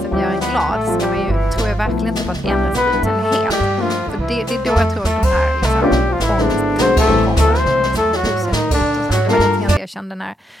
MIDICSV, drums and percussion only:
0, 0, Header, 1, 2, 480
1, 0, Start_track
1, 0, Key_signature, 0, "major"
1, 0, Tempo, 289855
1, 199, Time_signature, 4, 2, 24, 8
1, 7886, Key_signature, -1, "major"
1, 16176, End_track
2, 0, Start_track
2, 0, Title_t, "Drums"
2, 200, Note_on_c, 9, 25, 44
2, 201, Note_on_c, 9, 36, 28
2, 367, Note_off_c, 9, 36, 0
2, 679, Note_on_c, 9, 38, 51
2, 679, Note_on_c, 9, 44, 57
2, 845, Note_off_c, 9, 38, 0
2, 845, Note_off_c, 9, 44, 0
2, 983, Note_on_c, 9, 38, 28
2, 1149, Note_off_c, 9, 38, 0
2, 1163, Note_on_c, 9, 36, 26
2, 1166, Note_off_c, 9, 25, 0
2, 1166, Note_on_c, 9, 25, 41
2, 1329, Note_off_c, 9, 36, 0
2, 1645, Note_on_c, 9, 38, 49
2, 1645, Note_on_c, 9, 44, 44
2, 1810, Note_off_c, 9, 38, 0
2, 1810, Note_off_c, 9, 44, 0
2, 2124, Note_on_c, 9, 36, 29
2, 2128, Note_off_c, 9, 25, 0
2, 2128, Note_on_c, 9, 25, 43
2, 2289, Note_off_c, 9, 36, 0
2, 2607, Note_on_c, 9, 38, 51
2, 2607, Note_on_c, 9, 44, 46
2, 2773, Note_off_c, 9, 38, 0
2, 2773, Note_off_c, 9, 44, 0
2, 3082, Note_on_c, 9, 36, 25
2, 3084, Note_off_c, 9, 25, 0
2, 3084, Note_on_c, 9, 25, 39
2, 3247, Note_off_c, 9, 36, 0
2, 3566, Note_on_c, 9, 38, 45
2, 3566, Note_on_c, 9, 44, 48
2, 3731, Note_off_c, 9, 38, 0
2, 3731, Note_off_c, 9, 44, 0
2, 3866, Note_on_c, 9, 38, 35
2, 4032, Note_off_c, 9, 38, 0
2, 4048, Note_on_c, 9, 36, 28
2, 4056, Note_off_c, 9, 25, 0
2, 4056, Note_on_c, 9, 25, 43
2, 4214, Note_off_c, 9, 36, 0
2, 4539, Note_on_c, 9, 38, 51
2, 4539, Note_on_c, 9, 44, 42
2, 4704, Note_off_c, 9, 38, 0
2, 4704, Note_off_c, 9, 44, 0
2, 4834, Note_on_c, 9, 38, 30
2, 4999, Note_off_c, 9, 38, 0
2, 5015, Note_on_c, 9, 36, 28
2, 5024, Note_off_c, 9, 25, 0
2, 5024, Note_on_c, 9, 25, 44
2, 5180, Note_off_c, 9, 36, 0
2, 5490, Note_on_c, 9, 38, 52
2, 5490, Note_on_c, 9, 44, 49
2, 5656, Note_off_c, 9, 38, 0
2, 5656, Note_off_c, 9, 44, 0
2, 5798, Note_on_c, 9, 38, 65
2, 5798, Note_on_c, 9, 51, 63
2, 5963, Note_off_c, 9, 38, 0
2, 5963, Note_off_c, 9, 51, 0
2, 5975, Note_off_c, 9, 25, 0
2, 5975, Note_on_c, 9, 25, 40
2, 6453, Note_on_c, 9, 38, 50
2, 6453, Note_on_c, 9, 44, 42
2, 6619, Note_off_c, 9, 38, 0
2, 6619, Note_off_c, 9, 44, 0
2, 6929, Note_off_c, 9, 25, 0
2, 6929, Note_on_c, 9, 25, 35
2, 6929, Note_on_c, 9, 36, 26
2, 7095, Note_off_c, 9, 36, 0
2, 7401, Note_on_c, 9, 38, 47
2, 7401, Note_on_c, 9, 44, 48
2, 7566, Note_off_c, 9, 38, 0
2, 7566, Note_off_c, 9, 44, 0
2, 7701, Note_on_c, 9, 38, 33
2, 7866, Note_off_c, 9, 38, 0
2, 7880, Note_off_c, 9, 25, 0
2, 7880, Note_on_c, 9, 25, 41
2, 7880, Note_on_c, 9, 38, 42
2, 7881, Note_on_c, 9, 36, 27
2, 8046, Note_off_c, 9, 38, 0
2, 8047, Note_off_c, 9, 36, 0
2, 8357, Note_on_c, 9, 36, 18
2, 8359, Note_on_c, 9, 38, 58
2, 8359, Note_on_c, 9, 44, 50
2, 8523, Note_off_c, 9, 36, 0
2, 8524, Note_off_c, 9, 38, 0
2, 8524, Note_off_c, 9, 44, 0
2, 8653, Note_on_c, 9, 49, 68
2, 8657, Note_on_c, 9, 36, 76
2, 8819, Note_off_c, 9, 49, 0
2, 8823, Note_off_c, 9, 36, 0
2, 8841, Note_off_c, 9, 25, 0
2, 8841, Note_on_c, 9, 25, 43
2, 9316, Note_on_c, 9, 38, 57
2, 9316, Note_on_c, 9, 44, 47
2, 9317, Note_on_c, 9, 36, 22
2, 9481, Note_off_c, 9, 38, 0
2, 9481, Note_off_c, 9, 44, 0
2, 9482, Note_off_c, 9, 36, 0
2, 9797, Note_off_c, 9, 25, 0
2, 9797, Note_on_c, 9, 25, 45
2, 9797, Note_on_c, 9, 36, 27
2, 9797, Note_on_c, 9, 38, 44
2, 9962, Note_off_c, 9, 38, 0
2, 9963, Note_off_c, 9, 36, 0
2, 10270, Note_on_c, 9, 38, 59
2, 10270, Note_on_c, 9, 44, 57
2, 10276, Note_on_c, 9, 36, 26
2, 10435, Note_off_c, 9, 38, 0
2, 10435, Note_off_c, 9, 44, 0
2, 10442, Note_off_c, 9, 36, 0
2, 10571, Note_on_c, 9, 38, 34
2, 10737, Note_off_c, 9, 38, 0
2, 10754, Note_off_c, 9, 25, 0
2, 10754, Note_on_c, 9, 25, 45
2, 10754, Note_on_c, 9, 38, 39
2, 10758, Note_on_c, 9, 36, 18
2, 10919, Note_off_c, 9, 38, 0
2, 10923, Note_off_c, 9, 36, 0
2, 11235, Note_on_c, 9, 38, 56
2, 11235, Note_on_c, 9, 44, 54
2, 11239, Note_on_c, 9, 36, 19
2, 11401, Note_off_c, 9, 38, 0
2, 11401, Note_off_c, 9, 44, 0
2, 11405, Note_off_c, 9, 36, 0
2, 11539, Note_on_c, 9, 36, 79
2, 11539, Note_on_c, 9, 49, 77
2, 11704, Note_off_c, 9, 49, 0
2, 11705, Note_off_c, 9, 36, 0
2, 11718, Note_off_c, 9, 25, 0
2, 11718, Note_on_c, 9, 25, 46
2, 12196, Note_on_c, 9, 38, 55
2, 12196, Note_on_c, 9, 44, 64
2, 12362, Note_off_c, 9, 38, 0
2, 12362, Note_off_c, 9, 44, 0
2, 12500, Note_on_c, 9, 38, 36
2, 12666, Note_off_c, 9, 38, 0
2, 12681, Note_on_c, 9, 36, 24
2, 12685, Note_off_c, 9, 25, 0
2, 12685, Note_on_c, 9, 25, 39
2, 12685, Note_on_c, 9, 38, 37
2, 12846, Note_off_c, 9, 36, 0
2, 12850, Note_off_c, 9, 38, 0
2, 12974, Note_on_c, 9, 38, 51
2, 13140, Note_off_c, 9, 38, 0
2, 13159, Note_on_c, 9, 38, 53
2, 13159, Note_on_c, 9, 44, 52
2, 13160, Note_on_c, 9, 36, 18
2, 13324, Note_off_c, 9, 38, 0
2, 13324, Note_off_c, 9, 44, 0
2, 13326, Note_off_c, 9, 36, 0
2, 13462, Note_on_c, 9, 38, 40
2, 13628, Note_off_c, 9, 38, 0
2, 13641, Note_off_c, 9, 25, 0
2, 13641, Note_on_c, 9, 25, 51
2, 13641, Note_on_c, 9, 36, 22
2, 13641, Note_on_c, 9, 38, 45
2, 13806, Note_off_c, 9, 36, 0
2, 13807, Note_off_c, 9, 38, 0
2, 14119, Note_on_c, 9, 38, 58
2, 14119, Note_on_c, 9, 44, 53
2, 14121, Note_on_c, 9, 36, 20
2, 14284, Note_off_c, 9, 38, 0
2, 14284, Note_off_c, 9, 44, 0
2, 14286, Note_off_c, 9, 36, 0
2, 14418, Note_on_c, 9, 36, 68
2, 14422, Note_on_c, 9, 49, 72
2, 14584, Note_off_c, 9, 36, 0
2, 14588, Note_off_c, 9, 49, 0
2, 14603, Note_off_c, 9, 25, 0
2, 14603, Note_on_c, 9, 25, 41
2, 15080, Note_on_c, 9, 36, 24
2, 15089, Note_on_c, 9, 38, 62
2, 15089, Note_on_c, 9, 44, 58
2, 15245, Note_off_c, 9, 36, 0
2, 15254, Note_off_c, 9, 38, 0
2, 15254, Note_off_c, 9, 44, 0
2, 15380, Note_on_c, 9, 38, 40
2, 15545, Note_off_c, 9, 38, 0
2, 15558, Note_on_c, 9, 36, 20
2, 15563, Note_off_c, 9, 25, 0
2, 15563, Note_on_c, 9, 25, 53
2, 15563, Note_on_c, 9, 38, 42
2, 15724, Note_off_c, 9, 36, 0
2, 15729, Note_off_c, 9, 38, 0
2, 16038, Note_on_c, 9, 38, 64
2, 16038, Note_on_c, 9, 44, 60
2, 16039, Note_on_c, 9, 36, 27
2, 16176, Note_off_c, 9, 25, 0
2, 16176, Note_off_c, 9, 36, 0
2, 16176, Note_off_c, 9, 38, 0
2, 16176, Note_off_c, 9, 44, 0
2, 16176, End_track
0, 0, End_of_file